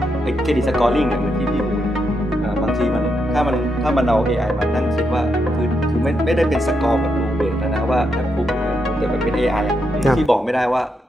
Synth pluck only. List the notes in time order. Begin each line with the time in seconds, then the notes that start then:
0.02 F#4
0.14 C#4
0.26 C#4
0.39 A#4
0.50 C#4
0.63 C#4
0.74 F#4
0.87 G#3
0.99 G#3
1.11 G#4
1.23 G#3
1.35 G#3
1.47 D#4
1.60 G#3
1.71 G#3
1.84 G#3
1.95 D#4
2.08 G#3
2.19 G#3
2.32 D#4
2.44 G#3
2.56 C#4
2.68 B3
2.80 C#4
2.92 B3
3.05 B3
3.29 B3
3.53 B3
3.65 B3
3.77 B3
3.89 C#4
4.01 B3
4.13 B3
4.25 B3
4.37 B3
4.50 B3
4.61 G#4
4.74 A#3
4.86 A#3
4.98 A#4
5.10 A#3
5.22 A#3
5.34 F#4
5.47 A#3
5.58 A#3
5.71 A#3
5.82 D#4
5.95 A#3
6.07 A#3
6.19 E4
6.31 A#3
6.43 D#4
6.55 C#4
6.68 D#4
6.79 C#4
6.92 C#4
7.16 C#4
7.40 C#4
7.52 C#4
7.64 C#4
7.76 F#4
7.88 C#4
8.00 C#4
8.13 A#4
8.24 C#4
8.37 C#4
8.48 B4
8.61 D#4
8.73 D#4
8.85 C#5
8.97 D#4
9.09 D#4
9.21 A#4
9.34 D#4
9.45 D#4
9.58 D#4
9.69 G#4
9.82 D#4
9.94 D#4
10.06 G#4
10.18 D#4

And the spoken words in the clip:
ไอ้ credit scoring เนี่ยเหมือนที่พี่พูดเนี่ยอืมเอ่อบางทีมันถ้ามันถ้ามันเอา AI มานั่งคิดว่า คือคือไม่ไม่ได้เป็นสกอร์แบบ rule-based แล้วนะว่าแอปพูหรือไม่แอปพูแต่แบบเป็น AI อะครับที่บอกไม่ได้ว่า